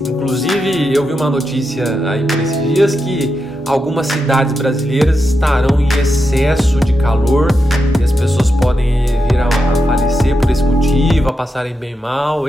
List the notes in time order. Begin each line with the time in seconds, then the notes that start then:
Already playing: D3 B3 C#4 F#4
0.05 closed hi-hat
0.28 open hi-hat
0.50 clap, closed hi-hat
0.73 closed hi-hat
0.95 closed hi-hat
1.18 closed hi-hat
1.40 E4 G#4, closed hi-hat
1.86 closed hi-hat
2.30 clap, closed hi-hat
2.53 closed hi-hat
2.76 closed hi-hat
2.98 closed hi-hat
3.21 D4, closed hi-hat
3.66 closed hi-hat
4.11 clap, closed hi-hat
4.34 closed hi-hat
4.56 closed hi-hat
4.79 closed hi-hat
5.01 B1 C#4, kick, closed hi-hat
5.47 closed hi-hat
5.69 B1, kick
5.92 clap, closed hi-hat
6.14 closed hi-hat
6.37 closed hi-hat
6.59 B1, kick, closed hi-hat
6.82 B1, kick, closed hi-hat
7.27 closed hi-hat
7.49 B1, kick, open hi-hat
7.72 clap, closed hi-hat
7.95 B1, kick, closed hi-hat
8.17 F#2, closed hi-hat
8.40 B1, kick, closed hi-hat
8.62 E1 E3 B3 D4 G#4, kick, closed hi-hat
9.07 closed hi-hat
9.30 E1, kick
9.52 clap, closed hi-hat
9.75 closed hi-hat
9.98 closed hi-hat
10.20 E1, kick, closed hi-hat
10.43 E1, kick, closed hi-hat
10.88 closed hi-hat
11.10 E1, kick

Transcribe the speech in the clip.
Inclusive, eu vi uma notícia aí por esses dias que algumas cidades brasileiras estarão em excesso de calor e as pessoas podem vir a, a falecer por esse motivo, a passarem bem mal.